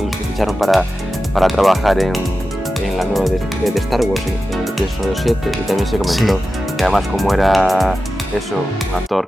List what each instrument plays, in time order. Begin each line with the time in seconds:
Already playing: sub bass B1, analog synth pad F#4 B4 D#5 G#5
0.00 marimba A3
0.13 synth keys A3 C#4 D#4 F#4, finger snap, kick, closed hi-hat, high conga, shaker
0.24 sub bass A1, synth keys A3 C#4 D#4 F#4, kick, closed hi-hat, shaker
0.38 high conga, shaker
0.49 marimba D#4, closed hi-hat, low conga
0.63 marimba C#3, closed hi-hat, shaker
0.74 sub bass F#1, marimba F#3, analog synth pad C#5 E5, finger snap, kick, closed hi-hat, shaker
0.88 shaker
0.99 marimba A3, synth keys A3 C#4 E4 G#4, closed hi-hat
1.13 sub bass F#1, marimba E3, closed hi-hat, high conga, shaker
1.24 kick, closed hi-hat, mid tom, shaker
1.39 synth keys A3 C#4 E4 G#4, high conga, shaker
1.50 sub bass C#2, marimba A3, finger snap, low conga
1.64 closed hi-hat, shaker
1.75 synth keys A3 C#4 E4 G#4, marimba B3, kick, closed hi-hat, shaker
1.90 sub bass F#1, shaker
2.00 marimba A3, closed hi-hat, mid tom
2.14 synth keys A3 C#4 E4 G#4, finger snap, closed hi-hat, high conga, shaker
2.25 sub bass F#1, kick, closed hi-hat, low conga, shaker
2.40 low conga, shaker
2.51 synth keys A3 C#4 E4 G#4, marimba E4, closed hi-hat, high conga
2.65 marimba C#3, closed hi-hat, high conga, shaker
2.76 sub bass F#1, marimba F#3, finger snap, kick, closed hi-hat, shaker
2.91 shaker
3.01 marimba A3, synth keys A3 C#4 E4 G#4, closed hi-hat
3.15 sub bass F#1, marimba E3, closed hi-hat, high conga, shaker
3.26 kick, closed hi-hat, mid tom, shaker
3.40 synth keys A3 C#4 E4 G#4, high conga, shaker
3.52 sub bass C#2, marimba A3, finger snap, low conga
3.66 closed hi-hat, shaker
3.77 synth keys A3 C#4 E4 G#4, marimba B3, kick, closed hi-hat, shaker
3.92 sub bass F#1, shaker
4.02 marimba A3, closed hi-hat
4.16 synth keys A3 C#4 E4 G#4, finger snap, kick, closed hi-hat, high conga, shaker
4.27 sub bass F#1, kick, closed hi-hat, shaker
4.41 high conga, shaker
4.52 synth keys A3 C#4 D#4 F#4, marimba E4, closed hi-hat
4.67 marimba C#3, closed hi-hat, shaker
4.78 sub bass B1, marimba F#3, analog synth pad B4 D#5, finger snap, kick, closed hi-hat, riser, shaker
4.92 shaker
5.03 marimba A3, synth keys A3 C#4 D#4 F#4, closed hi-hat
5.17 sub bass B1, marimba D#3, closed hi-hat, high conga, shaker
5.28 kick, closed hi-hat, mid tom, shaker
5.42 synth keys A3 C#4 D#4 F#4, high conga, shaker
5.53 sub bass F#1, marimba A3, finger snap, low conga
5.68 closed hi-hat, shaker
5.79 synth keys A3 C#4 D#4 F#4, marimba B3, kick, closed hi-hat, shaker
5.93 sub bass B1, shaker
6.04 marimba A3, closed hi-hat, mid tom
6.18 synth keys A3 C#4 D#4 F#4, finger snap, closed hi-hat, high conga, shaker
6.29 sub bass B1, kick, closed hi-hat, low conga, shaker
6.43 low conga, shaker
6.53 synth keys A3 C#4 D#4 F#4, marimba D#4, closed hi-hat, high conga
6.68 marimba C#3, closed hi-hat, high conga, shaker
6.79 sub bass B1, marimba F#3, finger snap, kick, closed hi-hat, shaker
6.94 shaker
7.04 marimba A3, synth keys A3 C#4 D#4 F#4, closed hi-hat
7.18 sub bass B1, marimba D#3, closed hi-hat, high conga, low conga, shaker
7.30 kick, closed hi-hat, mid tom, shaker
7.44 synth keys A3 C#4 D#4 F#4, high conga, shaker
7.55 sub bass F#1, marimba A3, finger snap, low conga
7.69 closed hi-hat, shaker
7.80 synth keys A3 C#4 D#4 F#4, marimba B3, kick, closed hi-hat, shaker
7.95 sub bass F#1, shaker
8.05 marimba C#4, closed hi-hat, low conga
8.20 synth keys A3 C#4 D#4 F#4, finger snap, kick, closed hi-hat, high conga, shaker
8.45 high tom
8.56 synth keys A3 C#4 E4 G#4, mid tom
8.70 mid tom
8.81 sub bass F#1, marimba F#3, analog synth pad F#4 C#5 E5, finger snap, kick, closed hi-hat, shaker
8.96 shaker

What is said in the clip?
de los que ficharon para, para trabajar en, en la nueva de, eh, Star Wars, en, el episodio 7, y también se comentó que además como era eso, un actor